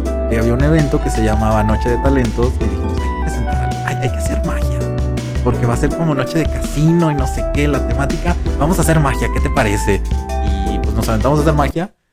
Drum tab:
HH |x-----------x-----------x-----------x---x---x---x-----------x-----------x-----------x--x--x--x--|x-----------x-----------x-----------x---x---x---x-----------x-----------x-----------x--x--x--x--|x-----------x-----------x-----------x-----------x-----------x-----------x-----------o-----------|x-----------x-----------x-----------x---x---x---x-----------x-----------x-----------x--x--x--x--|
SD |------------------------o-----------r-----------------------------------o-----r-----------------|------------------------o-----------------------------------------------o-----r-----------------|------------------------o-----------------------------------------------o-----r-----------------|------------------------o-----------------------------------------------o-----r-----------------|
BD |------------------o-----------------------o-----------o-----------o-----------o-----o-----------|o-----------------o-----------------------o-----------o-----------o-----------o-----------------|------------------o-----------------------o-----------o-----------o-----------o-----o-----------|o-----------------o-----------------------o-----------o-----------o-----------o-----------------|